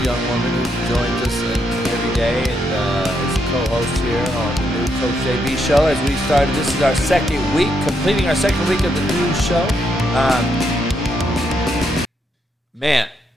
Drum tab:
CC |x---x---x---x---|x---x---x---x---|x---x---x---x---|x---x---x---x---|
SD |----o------oo---|----o----o--o---|----o----o-oo---|----o----o-oo---|
T1 |----------------|----------------|----------------|----------------|
T2 |----------------|----------------|----------------|----------------|
FT |----------------|----------------|----------------|----------------|
BD |o-----o-o-o---o-|o-----o-o-o---o-|o-----o-o-o---o-|o-----o-o-o---o-|

CC |----------------|
SD |----o-o----o-ooo|
T1 |o-o-------------|
T2 |----------o-----|
FT |------------o---|
BD |o-------oo------|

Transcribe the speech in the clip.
young woman who joins us in, every day and uh, is a co-host here on the new Coach JB show. As we started, this is our second week, completing our second week of the new show. Um, man,